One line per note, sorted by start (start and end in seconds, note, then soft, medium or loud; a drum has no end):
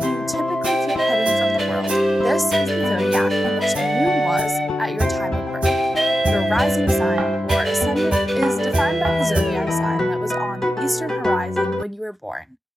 0.01 1.22 C3 medium
0.01 0.32 E4 medium
0.01 0.33 G4 medium
0.01 0.32 C5 medium
0.01 0.32 E5 medium
0.01 0.33 C6 medium
0.01 shaker medium
0.33 0.48 E4 medium
0.33 0.63 E4 medium
0.33 0.48 C5 medium
0.33 0.48 E5 medium
0.33 0.47 C6 medium
0.48 0.63 E4 soft
0.48 0.64 E5 soft
0.48 0.64 C6 medium
0.64 0.94 E4 medium
0.64 0.95 G4 medium
0.64 0.94 G4 medium
0.64 0.94 C5 medium
0.64 0.87 C5 medium
0.64 0.95 E5 medium
0.64 0.87 G5 loud
0.64 0.95 C6 loud
0.64 shaker medium
0.88 0.97 D5 medium
0.88 0.99 G5 medium
0.95 1.11 E4 medium
0.95 1.26 E4 medium
0.95 1.11 C5 medium
0.95 1.59 C5 medium
0.95 1.11 E5 medium
0.95 1.60 E5 loud
0.95 1.10 C6 medium
1.11 1.25 E4 soft
1.11 1.25 E5 soft
1.11 1.26 C6 soft
1.26 2.48 G2 medium
1.26 1.57 E4 medium
1.26 1.57 G4 medium
1.26 1.57 C5 medium
1.26 1.57 E5 medium
1.26 1.58 C6 medium
1.26 shaker loud
1.58 1.88 E4 soft
1.58 1.73 E4 medium
1.58 1.82 B4 medium
1.58 1.73 C5 medium
1.58 1.83 D5 medium
1.58 1.73 E5 medium
1.58 1.72 C6 medium
1.73 1.88 E4 soft
1.73 1.89 E5 soft
1.73 1.89 C6 soft
1.82 1.90 B4 medium
1.82 1.91 D5 medium
1.88 2.19 E4 medium
1.88 2.35 G4 medium
1.88 2.20 G4 medium
1.88 2.19 G4 medium
1.88 2.19 C5 medium
1.88 2.36 C5 medium
1.88 2.20 E5 medium
1.88 2.20 C6 medium
1.88 shaker loud
2.20 2.50 E4 medium
2.20 2.36 E4 medium
2.20 2.36 C5 medium
2.20 2.36 E5 medium
2.20 2.35 C6 medium
2.36 2.52 E4 soft
2.36 2.52 E5 soft
2.36 2.51 C6 medium
2.50 3.72 G2 medium
2.50 2.83 G4 medium
2.50 2.66 B4 medium
2.50 2.82 B4 medium
2.50 2.82 D5 medium
2.50 2.66 E5 loud
2.50 2.81 G5 medium
2.50 2.82 B5 medium
2.50 shaker loud
2.67 2.96 A4 medium
2.67 2.96 D5 medium
2.82 3.13 B3 soft
2.82 2.97 B4 medium
2.82 2.97 D5 medium
2.82 2.98 G5 medium
2.82 2.96 B5 medium
2.97 3.31 G4 medium
2.97 3.12 B4 soft
2.97 3.31 B4 medium
2.97 3.13 D5 soft
2.97 3.12 B5 soft
3.12 3.44 D4 medium
3.12 3.44 G4 medium
3.12 3.44 B4 medium
3.12 3.44 D5 medium
3.12 3.43 G5 medium
3.12 3.44 B5 medium
3.12 shaker loud
3.29 3.62 A4 medium
3.29 3.62 D5 medium
3.44 3.75 B3 medium
3.44 3.59 B4 medium
3.44 3.58 D5 medium
3.44 3.60 G5 medium
3.44 3.58 B5 medium
3.59 3.75 B4 soft
3.59 3.76 B4 medium
3.59 3.75 D5 soft
3.59 3.76 E5 medium
3.59 3.75 B5 medium
3.75 4.96 D3 medium
3.75 4.04 A4 medium
3.75 4.05 D5 medium
3.75 4.65 D5 medium
3.75 4.65 F#5 medium
3.75 4.06 F#5 medium
3.75 shaker loud
4.06 4.37 F#4 soft
4.06 4.22 A4 medium
4.06 4.22 D5 medium
4.06 4.20 F#5 medium
4.22 4.37 D5 soft
4.22 4.37 F#5 soft
4.38 4.67 A4 medium
4.38 4.69 A4 medium
4.38 4.68 D5 medium
4.38 4.68 F#5 medium
4.38 shaker loud
4.68 5.00 F#4 medium
4.68 4.84 A4 medium
4.68 4.84 D5 medium
4.68 4.83 F#5 medium
4.84 5.00 D5 soft
4.84 5.00 F#5 medium
5.00 6.21 C3 medium
5.00 5.31 E4 medium
5.00 5.31 G4 medium
5.00 5.32 C5 loud
5.00 5.31 E5 medium
5.00 5.32 G5 medium
5.00 bombo low medium
5.00 shaker medium
5.32 5.62 E4 soft
5.32 5.47 E4 medium
5.32 5.47 C5 medium
5.32 5.47 E5 medium
5.32 5.46 G5 medium
5.32 bombo low medium
5.47 5.63 E4 soft
5.47 5.63 C5 soft
5.47 5.62 G5 medium
5.63 5.94 E4 medium
5.63 5.93 G4 medium
5.63 5.94 G4 medium
5.63 5.94 C5 medium
5.63 5.93 C5 medium
5.63 5.93 E5 medium
5.63 5.94 G5 medium
5.63 5.93 G5 loud
5.63 bombo low medium
5.63 shaker loud
5.94 6.24 E4 medium
5.94 6.10 E4 medium
5.94 6.10 C5 medium
5.94 6.59 C5 medium
5.94 6.09 E5 medium
5.94 6.60 E5 loud
5.94 6.10 G5 medium
6.11 6.26 E4 soft
6.11 6.26 C5 soft
6.11 6.25 G5 medium
6.25 7.46 G2 medium
6.25 6.56 E4 medium
6.25 6.56 G4 medium
6.25 6.57 C5 medium
6.25 6.56 E5 medium
6.25 6.57 G5 loud
6.25 bombo low medium
6.25 shaker medium
6.56 6.86 E4 medium
6.56 6.72 E4 medium
6.56 6.89 B4 medium
6.56 6.72 C5 medium
6.56 6.90 D5 medium
6.56 6.72 E5 medium
6.56 6.71 G5 medium
6.56 bombo low medium
6.72 6.87 E4 soft
6.72 6.87 C5 soft
6.72 6.87 G5 medium
6.87 7.18 E4 medium
6.87 7.18 G4 medium
6.87 7.34 G4 medium
6.87 7.18 C5 medium
6.87 7.34 C5 medium
6.87 7.17 E5 medium
6.87 7.19 G5 medium
6.87 bombo low medium
6.87 shaker medium
7.18 7.33 E4 medium
7.18 7.49 E4 medium
7.18 7.33 C5 medium
7.18 7.34 E5 medium
7.18 7.32 G5 medium
7.18 bombo rim soft
7.33 7.49 E4 soft
7.33 7.49 C5 soft
7.33 7.48 G5 soft
7.48 8.71 G2 medium
7.48 7.80 G4 medium
7.48 7.79 B4 medium
7.48 7.66 B4 medium
7.48 7.80 D5 medium
7.48 7.67 E5 medium
7.48 7.79 G5 medium
7.48 7.80 B5 medium
7.48 bombo low medium
7.48 shaker medium
7.64 7.98 A4 medium
7.64 7.97 D5 medium
7.80 8.11 B3 medium
7.80 7.96 B4 medium
7.80 7.95 D5 medium
7.80 7.96 G5 medium
7.80 7.94 B5 medium
7.80 bombo low medium
7.96 8.11 G4 medium
7.96 8.11 B4 medium
7.96 8.10 B4 soft
7.96 8.11 D5 soft
7.96 8.11 B5 medium
8.11 8.42 D4 medium
8.11 8.26 G4 medium
8.11 8.43 G4 medium
8.11 8.41 B4 medium
8.11 8.42 D5 medium
8.11 8.26 D5 medium
8.11 8.40 G5 medium
8.11 8.42 B5 medium
8.11 bombo low medium
8.11 shaker loud
8.27 8.56 G4 medium
8.27 8.56 B4 medium
8.41 8.73 B3 medium
8.41 8.58 B4 medium
8.41 8.58 D5 medium
8.41 8.58 G5 medium
8.41 8.57 B5 medium
8.41 bombo rim medium
8.58 8.73 A4 medium
8.58 8.73 B4 soft
8.58 8.73 D5 medium
8.58 8.73 D5 soft
8.58 8.73 B5 medium
8.73 9.95 E2 medium
8.73 9.05 E4 medium
8.73 9.04 G4 medium
8.73 9.63 B4 medium
8.73 9.05 E5 medium
8.73 9.63 E5 medium
8.73 9.04 G5 medium
8.73 9.05 B5 loud
8.73 bombo low medium
8.73 shaker medium
9.05 9.36 E3 soft
9.05 9.21 E4 medium
9.05 9.35 G4 medium
9.05 9.34 B4 medium
9.05 9.20 E5 medium
9.05 9.21 G5 medium
9.05 9.19 B5 medium
9.05 bombo rim soft
9.05 bombo low medium
9.20 9.35 E4 soft
9.20 9.35 E5 soft
9.20 9.36 B5 soft
9.36 9.67 G3 medium
9.36 9.66 E4 medium
9.36 9.66 G4 medium
9.36 9.68 D5 medium
9.36 9.66 E5 medium
9.36 9.65 G5 medium
9.36 9.67 B5 medium
9.36 bombo low medium
9.36 shaker loud
9.66 9.98 E3 medium
9.66 9.83 E4 medium
9.66 9.97 A4 medium
9.66 9.99 D#5 medium
9.66 9.82 E5 medium
9.66 9.83 G5 medium
9.66 9.81 B5 medium
9.83 9.99 E4 soft
9.83 9.99 E5 soft
9.83 9.98 B5 medium
9.99 11.20 B2 medium
9.99 10.28 F#4 medium
9.99 10.29 B4 medium
10.30 10.59 B4 medium
10.30 10.59 D#5 medium
10.62 11.23 B3 soft
10.62 11.23 D#4 soft
10.62 10.68 F#4 medium
10.62 11.23 F#4 soft
10.62 10.67 B4 medium
10.77 11.06 F#4 soft
10.77 11.08 A4 medium
11.09 11.15 G4 medium
11.09 11.14 B4 medium
11.24 11.83 F#2 medium
11.24 11.33 F#4 medium
11.24 11.33 B4 medium
11.56 11.63 G4 medium
11.56 11.63 B4 medium
11.64 11.71 B4 medium
11.72 11.79 B4 medium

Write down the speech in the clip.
you typically keep hidden from the world. This is the zodiac in which the moon was at your time of birth. Your rising sign, or ascendant, is defined by the zodiac sign that was on the eastern horizon when you were born